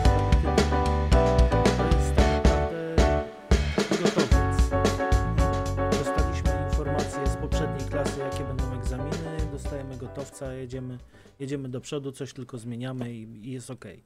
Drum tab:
CC |----------------|x---------x-----|----------------|----------------|
RD |xxx-x-x-x-xxx-x-|----------------|----------------|----------------|
HH |p---------------|----------------|x-x-x-x-x-x-x-x-|x-x-x-x-x-x-x-x-|
SD |----o----o--o---|o-o---o---o-oooo|----o-o--o--o---|----o-------o---|
BD |o-o-----o-o---o-|o-o---o---o-----|o-o---o-o-----o-|o-o---o-o-------|

CC |----------------|----------------|
RD |----------------|----------------|
HH |x-x-x-x-x-x-x-x-|x-x-x-x---------|
SD |----o-o-----o---|----o---oooooooo|
BD |o-o---o-o-----o-|o-o---o-o-------|